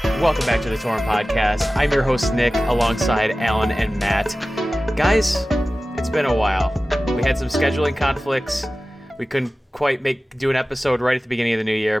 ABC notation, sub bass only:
X:1
M:4/4
L:1/16
Q:1/4=96
K:F#phr
V:1 name="Sub bass" clef=bass
F,,,3 F,,,2 z A,,, z F,,,3 E,,,3 F,,,2 | F,,,3 A,,, z2 C,,2 F,,,2 z4 A,,,2 | B,,,3 B,,,2 z D,, z B,,,3 A,,,3 B,,,2 | E,,3 D,, z2 B,,,2 z8 |]